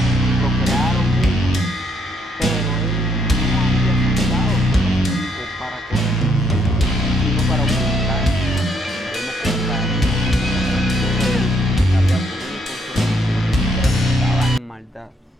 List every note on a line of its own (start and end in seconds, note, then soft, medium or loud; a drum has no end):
0.00 1.19 B0 loud
0.00 1.21 B1 loud
0.66 snare loud
0.66 ride bell medium
1.22 1.52 F#1 loud
1.22 1.53 F#2 loud
1.22 kick loud
1.54 ride bell medium
2.42 3.25 A1 medium
2.42 3.28 A2 loud
2.42 snare loud
2.42 ride bell medium
3.29 4.71 B0 loud
3.29 4.72 B1 loud
3.29 kick loud
3.29 ride bell medium
4.16 snare loud
4.16 ride bell medium
4.48 snare soft
4.73 5.03 F#1 loud
4.73 5.04 F#2 loud
4.73 kick loud
5.05 ride bell medium
5.92 6.77 A1 loud
5.92 6.79 A2 loud
5.92 snare medium
6.21 high tom medium
6.50 mid tom loud
6.65 floor tom medium
6.81 8.22 B0 medium
6.81 8.25 B1 loud
6.81 kick loud
6.81 ride loud
7.39 ride medium
7.67 8.45 E5 loud
7.67 snare loud
7.67 ride loud
8.26 8.54 F#1 medium
8.26 8.56 F#2 loud
8.26 kick loud
8.26 ride medium
8.45 8.82 D5 loud
8.57 ride loud
8.85 9.14 D5 medium
8.85 snare soft
9.14 9.43 B4 medium
9.14 ride medium
9.45 9.98 A1 medium
9.45 10.00 A2 loud
9.45 9.73 A4 medium
9.45 snare loud
9.45 ride loud
9.74 11.46 B4 loud
10.01 10.30 B0 medium
10.01 10.31 B1 loud
10.01 kick loud
10.01 ride medium
10.33 11.74 B0 loud
10.33 11.76 B1 loud
10.33 kick loud
10.33 ride loud
10.63 snare soft
10.90 ride medium
11.20 snare loud
11.20 ride loud
11.76 12.06 F#1 loud
11.76 12.07 F#2 loud
11.76 kick loud
11.76 ride medium
12.08 ride loud
12.39 snare soft
12.66 ride medium
12.96 13.49 A1 medium
12.96 13.51 A2 loud
12.96 snare loud
12.96 ride medium
13.52 13.82 B0 loud
13.52 13.83 B1 loud
13.52 kick loud
13.52 ride medium
13.84 14.58 B0 loud
13.84 14.58 B1 loud
13.84 kick loud
13.84 crash loud
14.41 14.58 B5 loud
14.41 ride medium